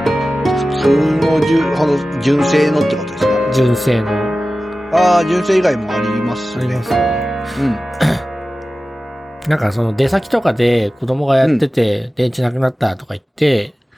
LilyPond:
<<
  \new Staff \with { instrumentName = "Nylon-string guitar" } { \time 4/4 \key des \major \tempo 4 = 66 bes'8 ges'8 aes'8 bes'16 bes'4.~ bes'16 des''8 | c''2. r4 | f''1 | }
  \new Staff \with { instrumentName = "Grand piano" } { \time 4/4 \key des \major <aes des' bes'>4 <f des' bes'>4 <f des' bes'>4 <f des' aes'>4 | <aes ees' c''>4 <aes ees' aes'>4 <aes ees' ees''>4 <aes ees' c''>4 | <bes f' des''>1 | }
  \new Staff \with { instrumentName = "Grand piano" } { \clef bass \time 4/4 \key des \major <des, des>1 | <c, c>1 | des,1 | }
>>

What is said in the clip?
普通のじゅ、あの、純正のってことですか？純正の。ああ、純正以外もありますね。あります、うん。なんかその出先とかで子供がやってて、電池なくなったとか言って、